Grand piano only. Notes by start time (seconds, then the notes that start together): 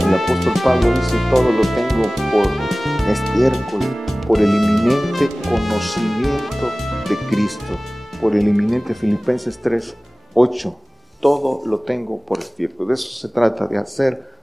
Already playing: C4 E4 G4 A4
0.69 C4 E4 G4 C5
0.83 C4 D4 E4 A4
1.36 C4 D4 E4 A4
1.90 C4 E4 F4 G4
2.59 C4 E4 F4 G4
2.98 A#3 D4 E4 A4
3.81 A#3 D4 E4 A4
4.35 C4 D4 G4 G#4
5.02 C4 D4 G4 G#4
5.70 C4 D4 G#4 A#4
6.24 A#3 D4 E4 A4
6.91 A#3 D4 E4 C5
7.46 A#3 D4 E4 A4
8.13 A#3 D4 E4 A4
8.41 C4 E4 G4 A4
9.38 C4 E4 G4 C5
9.51 C4 D4 E4 A4
10.04 C4 D4 E4 C5
10.59 C4 E4 F4 G4
11.27 C4 E4 F4 G4
11.68 A#3 D4 E4 A4
12.50 A#3 D4 E4 C5